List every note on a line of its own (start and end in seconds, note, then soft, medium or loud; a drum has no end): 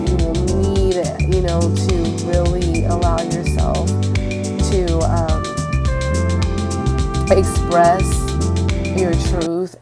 0.00 0.72 C3 medium
0.00 0.72 F3 medium
0.00 0.44 G3 medium
0.00 5.25 A3 medium
0.00 0.44 C4 medium
0.00 0.45 E4 medium
0.00 0.45 F4 medium
0.00 0.45 G4 medium
0.00 0.74 A4 medium
0.00 0.72 E5 medium
0.06 0.23 C2 medium
0.06 closed hi-hat soft
0.06 cabasa soft
0.19 kick loud
0.19 closed hi-hat medium
0.19 cabasa soft
0.35 0.43 C2 medium
0.35 closed hi-hat soft
0.35 cabasa soft
0.46 0.67 F1 medium
0.46 0.59 G3 medium
0.46 0.59 C4 medium
0.46 0.59 E4 medium
0.46 0.60 F4 medium
0.46 0.60 C5 medium
0.46 cabasa medium
0.61 0.84 G3 medium
0.61 0.84 B3 medium
0.61 0.85 D4 medium
0.61 0.85 F#4 medium
0.61 0.85 A4 medium
0.61 high conga medium
0.61 cabasa soft
0.76 0.86 G1 medium
0.76 5.25 D3 medium
0.76 5.25 G3 medium
0.76 5.25 B3 medium
0.76 5.25 F#4 medium
0.76 kick loud
0.76 closed hi-hat medium
0.76 cabasa soft
0.91 closed hi-hat soft
0.91 cabasa soft
1.03 muted conga soft
1.03 low conga medium
1.03 cabasa medium
1.19 1.61 D2 medium
1.19 cabasa soft
1.19 claves medium
1.32 kick loud
1.32 closed hi-hat medium
1.32 cabasa soft
1.48 closed hi-hat soft
1.48 cabasa soft
1.57 2.24 G2 medium
1.57 2.84 G3 medium
1.57 2.85 B3 medium
1.57 2.86 D4 medium
1.57 high conga medium
1.57 cabasa medium
1.62 2.87 F#4 medium
1.62 2.87 A4 medium
1.77 closed hi-hat soft
1.77 cabasa soft
1.89 finger snap medium
1.89 kick loud
1.89 closed hi-hat medium
1.89 cabasa soft
2.04 closed hi-hat soft
2.04 high conga medium
2.04 cabasa soft
2.18 cabasa medium
2.33 2.50 D2 medium
2.33 closed hi-hat soft
2.33 cabasa soft
2.45 kick loud
2.45 closed hi-hat medium
2.45 low conga medium
2.45 cabasa soft
2.61 2.69 D2 medium
2.61 closed hi-hat soft
2.61 muted conga medium
2.61 cabasa soft
2.74 2.93 G1 loud
2.74 high conga medium
2.74 cabasa medium
2.74 claves medium
2.86 3.82 G3 medium
2.86 3.83 B3 medium
2.86 3.84 D4 medium
2.90 3.85 F#4 medium
2.90 3.85 A4 medium
2.90 cabasa soft
3.02 3.12 G1 medium
3.02 kick loud
3.02 closed hi-hat medium
3.02 cabasa soft
3.18 closed hi-hat soft
3.18 cabasa soft
3.30 muted conga medium
3.30 high conga medium
3.30 low conga medium
3.30 cabasa medium
3.46 3.87 D2 medium
3.46 cabasa soft
3.46 claves medium
3.59 kick medium
3.59 closed hi-hat medium
3.59 cabasa soft
3.75 closed hi-hat soft
3.75 cabasa soft
3.85 4.50 G2 medium
3.85 4.12 G3 medium
3.85 4.12 B3 medium
3.85 4.12 D4 medium
3.85 4.13 F#4 medium
3.85 4.13 A4 medium
3.85 high conga medium
3.85 cabasa medium
4.03 closed hi-hat soft
4.03 cabasa soft
4.14 4.40 G3 medium
4.14 4.40 B3 medium
4.14 4.41 D4 medium
4.14 4.41 F#4 medium
4.14 4.42 D5 medium
4.14 finger snap medium
4.14 kick loud
4.14 closed hi-hat medium
4.14 cabasa soft
4.31 closed hi-hat soft
4.31 cabasa soft
4.31 claves medium
4.42 4.55 G3 medium
4.42 4.55 B3 medium
4.42 4.55 D4 medium
4.42 4.56 F#4 medium
4.42 4.56 A4 medium
4.42 cabasa medium
4.58 4.77 D2 medium
4.58 4.71 G3 medium
4.58 4.71 B3 medium
4.58 4.72 D4 medium
4.58 4.72 F#4 medium
4.58 4.73 A4 medium
4.58 closed hi-hat soft
4.58 cabasa soft
4.72 kick medium
4.72 closed hi-hat medium
4.72 cabasa soft
4.87 4.96 D2 medium
4.87 closed hi-hat soft
4.87 cabasa soft
5.00 5.19 G1 loud
5.00 cabasa medium
5.17 cabasa soft
5.29 5.39 F1 loud
5.29 9.46 C3 medium
5.29 9.46 F3 medium
5.29 9.46 A3 medium
5.29 7.53 G4 medium
5.29 5.89 D5 loud
5.29 9.46 E5 medium
5.29 kick medium
5.29 closed hi-hat medium
5.29 cabasa soft
5.44 closed hi-hat soft
5.44 cabasa soft
5.57 muted conga soft
5.57 low conga medium
5.57 cabasa medium
5.73 6.14 C2 medium
5.73 cabasa soft
5.73 claves medium
5.85 6.37 C5 loud
5.85 kick loud
5.85 closed hi-hat medium
5.85 cabasa soft
6.01 closed hi-hat soft
6.01 cabasa soft
6.10 6.77 F2 medium
6.10 7.37 G3 medium
6.10 7.38 C4 medium
6.10 7.39 E4 medium
6.10 high conga medium
6.14 7.39 F4 medium
6.14 7.40 A4 medium
6.14 cabasa medium
6.29 closed hi-hat soft
6.29 cabasa soft
6.38 6.47 A4 medium
6.42 9.27 G4 medium
6.42 finger snap medium
6.42 kick loud
6.42 closed hi-hat medium
6.42 cabasa soft
6.58 closed hi-hat soft
6.58 high conga medium
6.58 cabasa soft
6.71 cabasa medium
6.86 7.03 C2 medium
6.86 closed hi-hat soft
6.86 cabasa soft
6.98 kick loud
6.98 closed hi-hat medium
6.98 low conga medium
6.98 cabasa soft
7.14 7.22 C2 medium
7.14 closed hi-hat soft
7.14 muted conga medium
7.14 cabasa soft
7.27 7.46 F1 loud
7.27 high conga medium
7.27 cabasa medium
7.27 claves medium
7.39 8.36 G3 medium
7.39 8.36 C4 medium
7.39 8.37 E4 medium
7.39 cabasa soft
7.44 8.38 F4 medium
7.44 8.39 A4 medium
7.55 7.65 F1 medium
7.55 9.46 A4 medium
7.55 kick medium
7.55 closed hi-hat medium
7.55 cabasa soft
7.71 closed hi-hat soft
7.71 cabasa soft
7.84 muted conga medium
7.84 high conga medium
7.84 low conga medium
7.84 cabasa medium
7.99 8.41 C2 medium
7.99 closed hi-hat soft
7.99 cabasa soft
7.99 claves medium
8.12 kick medium
8.12 closed hi-hat medium
8.12 cabasa soft
8.28 closed hi-hat soft
8.28 cabasa soft
8.39 9.03 F2 medium
8.39 8.65 G3 medium
8.39 8.65 C4 medium
8.39 8.65 E4 medium
8.39 8.66 F4 medium
8.39 8.66 A4 medium
8.39 muted conga soft
8.39 high conga medium
8.39 cabasa medium
8.56 closed hi-hat soft
8.56 cabasa soft
8.67 8.93 G3 medium
8.67 8.94 C4 medium
8.67 8.94 E4 medium
8.67 8.94 F4 medium
8.67 8.95 D5 medium
8.67 finger snap medium
8.67 kick loud
8.67 closed hi-hat medium
8.67 swell medium
8.67 cabasa soft
8.85 closed hi-hat soft
8.85 cabasa soft
8.85 claves medium
8.95 9.46 G3 medium
8.95 9.46 C4 medium
8.95 9.46 E4 medium
8.95 9.46 F4 medium
8.95 9.46 G4 medium
8.95 cabasa medium
8.95 claves medium
9.13 9.24 C2 medium
9.13 closed hi-hat soft
9.13 cabasa soft
9.25 9.35 C2 loud
9.25 kick loud
9.25 closed hi-hat medium
9.25 cabasa soft
9.41 closed hi-hat soft
9.41 cabasa soft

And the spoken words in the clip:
you will need, you know, to really allow yourself to um, express your truth